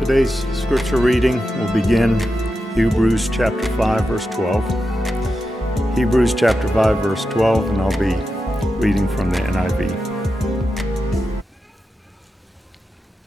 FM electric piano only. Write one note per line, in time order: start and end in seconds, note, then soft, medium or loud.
0.00 0.97 G3 medium
0.00 0.98 E4 medium
0.00 0.99 F4 medium
0.00 0.99 A4 medium
1.83 2.79 G3 medium
1.83 2.79 E4 medium
1.83 2.80 F4 medium
1.83 2.81 A4 loud
2.90 4.19 G3 medium
2.90 4.20 B3 medium
2.90 4.20 F#4 medium
2.90 4.21 A4 loud
3.99 4.17 F#5 medium
4.19 4.33 A5 medium
4.35 4.68 B5 medium
4.69 5.64 G3 medium
4.69 5.65 B3 medium
4.69 5.66 F#4 medium
4.69 5.66 B4 loud
4.69 4.88 F#5 medium
4.90 5.05 G5 medium
5.06 5.24 E5 medium
5.25 5.74 D5 medium
5.76 7.04 A3 medium
5.76 7.05 C#4 medium
5.76 7.06 G#4 medium
5.76 7.06 B4 medium
7.54 8.50 A3 medium
7.54 8.51 C#4 medium
7.54 8.51 G#4 medium
7.54 7.92 B4 medium
7.92 8.10 E5 medium
7.92 8.10 A5 medium
8.12 8.27 C#5 medium
8.12 8.27 F#5 medium
8.28 8.46 C#5 medium
8.28 8.46 G#5 medium
8.47 8.81 B4 medium
8.47 8.80 E5 medium
8.61 9.90 G#3 medium
8.61 9.91 C4 medium
8.61 9.91 G4 medium
8.61 9.92 A#4 loud
10.40 11.12 G#3 medium
10.40 10.48 A#3 medium
10.40 11.13 G4 medium
10.40 11.14 A#4 loud
10.48 11.16 C4 medium
11.12 11.42 G3 medium
11.12 11.42 E4 medium
11.12 11.42 F4 medium
11.12 11.42 A4 medium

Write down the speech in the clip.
Today's scripture reading will begin Hebrews chapter 5, verse 12. Hebrews chapter 5, verse 12, and I'll be reading from the NIV.